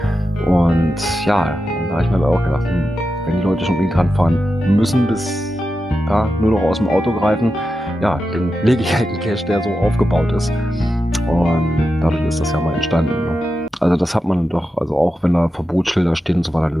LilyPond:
<<
  \new Staff \with { instrumentName = "Clean electric guitar" } { \time 6/8 \key ees \major \tempo 4. = 61 aes,8 aes8 c'8 aes'8 c'8 aes'8 | bes,8 bes8 d'8 bes'8 d'8 bes'8 | g,8 b8 d'8 g'8 d'8 g'8 | ees8 bes8 des'8 g'8 des'8 g'8 |
f,8 a8 c'8 f'8 c'8 f'8 | bes,8 aes8 ees'8 bes,8 d'8 f'8 | ees8 ees'8 f'8 ees'8 bes8 ees'8 | }
  \new Staff \with { instrumentName = "Fingered electric bass" } { \clef bass \time 6/8 \key ees \major aes,,2. | bes,,2. | g,,2. | ees,2. |
f,2. | bes,,4. bes,,4 r8 | ees,2. | }
>>